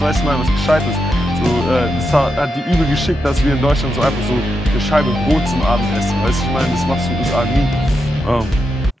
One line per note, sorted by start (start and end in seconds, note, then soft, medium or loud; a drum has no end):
0.00 0.11 G1 medium
0.00 0.15 G2 loud
0.00 0.15 G5 loud
0.15 0.46 F1 medium
0.15 0.47 F2 loud
0.15 0.31 F5 loud
0.15 kick loud
0.15 crash medium
0.31 0.48 A5 loud
0.47 1.08 G1 loud
0.47 1.12 G2 loud
0.47 0.63 C6 loud
0.47 kick loud
0.64 0.80 G5 loud
0.64 snare soft
0.80 0.96 F5 loud
0.80 crash medium
0.94 1.11 A5 loud
1.12 2.05 F1 medium
1.12 2.08 F2 medium
1.12 1.28 C6 medium
1.12 kick loud
1.28 1.45 G5 medium
1.44 1.60 F5 loud
1.44 snare loud
1.44 crash medium
1.61 1.76 A5 medium
1.75 3.01 F5 loud
2.08 2.38 D1 medium
2.08 2.34 D2 medium
2.08 crash medium
2.72 3.03 D1 medium
2.72 3.04 D2 loud
2.72 kick loud
2.72 crash medium
3.04 3.35 D1 medium
3.04 3.31 D2 medium
3.25 snare soft
3.37 3.67 C2 loud
3.37 3.69 C3 loud
3.37 kick loud
3.37 crash medium
3.70 4.00 D1 loud
3.70 4.01 D2 loud
3.70 kick loud
4.01 4.63 G#1 loud
4.01 4.65 G#2 loud
4.01 snare loud
4.01 crash medium
4.65 5.26 G1 medium
4.65 5.29 G2 loud
4.65 kick loud
4.65 crash medium
4.98 5.14 C6 loud
5.16 5.29 G5 loud
5.29 5.60 F1 medium
5.29 5.62 F2 loud
5.29 5.46 F5 loud
5.29 kick loud
5.29 crash medium
5.46 5.61 A5 loud
5.61 6.23 G1 loud
5.61 6.26 G2 loud
5.61 5.78 C6 loud
5.61 kick loud
5.78 5.93 G5 loud
5.78 snare soft
5.94 6.10 F5 medium
5.94 crash medium
6.10 6.25 A5 loud
6.25 6.57 F1 loud
6.25 6.59 F2 medium
6.25 6.42 C6 loud
6.25 kick loud
6.40 6.57 G5 medium
6.57 7.19 F1 medium
6.57 7.23 F2 loud
6.57 6.74 F5 medium
6.57 snare loud
6.57 crash medium
6.73 6.90 A5 loud
6.90 7.85 F5 loud
7.22 7.53 G1 medium
7.22 7.55 G2 loud
7.22 snare medium
7.55 7.86 C2 loud
7.55 7.88 C3 loud
7.55 kick loud
7.73 floor tom medium
7.87 8.18 D1 medium
7.87 8.20 D2 loud
7.87 kick loud
7.87 crash medium
8.18 8.49 D1 medium
8.18 8.47 D2 medium
8.39 snare soft
8.52 8.82 C2 medium
8.52 8.84 C3 loud
8.52 kick loud
8.52 crash medium
8.84 8.91 D1 medium
8.84 8.91 D2 loud
8.84 kick loud